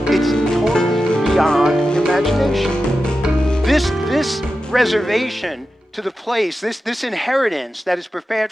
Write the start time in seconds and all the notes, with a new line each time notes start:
Already playing: A#1 D3 D4 F4
0.07 A#2 D4, high bongo, high timbale, long guiro
0.27 A2 A3 A4, high bongo
0.46 D3 F4, high bongo, high timbale, low timbale, short guiro
0.66 A#2 D3 D4 F4, high timbale, short guiro
0.75 F3 A4
0.86 high bongo, long guiro
1.06 A2 A3 A4, high bongo, high timbale
1.14 D3 G4
1.26 D2, high bongo, low bongo, high timbale, low timbale, short guiro
1.46 D3 D4 D5, high bongo, short guiro
1.54 D3 F4
1.65 D3 D4 D5, high bongo, high timbale, long guiro
1.85 F3 F4 G#4, high bongo
1.93 D#3 G#4
2.05 D3 G#4, high bongo, high timbale, low timbale, short guiro
2.25 G1 D3 G#3 D4 A#4 D5, high bongo, high timbale, short guiro
2.45 F3 G3 F4 G4 B4, low bongo, long guiro
2.65 F3 F4 G4, low bongo, high timbale
2.84 C2, low bongo, low timbale, short guiro
3.04 G3 G4 A#4, low bongo, high timbale, short guiro
3.24 C2 D#4, high bongo, high timbale, long guiro
3.44 G3 G4, high bongo
3.63 C2 F4, high bongo, high timbale, low timbale, short guiro
3.83 D#2 F2 F3 F4 G4, high timbale, short guiro
4.03 high bongo, long guiro
4.23 A3 A4, high bongo, high timbale
4.43 D2, high bongo, low bongo, high timbale, low timbale, short guiro
4.63 C4 C5, high bongo, short guiro
4.82 F2 F3 F4 A4, high bongo, high timbale, long guiro
5.02 A2 C5, high bongo
5.22 A3 A4, high bongo, high timbale, low timbale, short guiro
5.41 B1 G2 A#4, high timbale, short guiro
5.61 F#2 D#3 D#4 A4, high bongo
5.81 F#3 F#4, high bongo, high timbale
6.01 B1, high bongo, low bongo, low timbale, short guiro
6.21 D#3 D#4, high bongo, high timbale, short guiro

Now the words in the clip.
it's totally beyond imagination. This, this reservation to the place, this, this inheritance that is prepared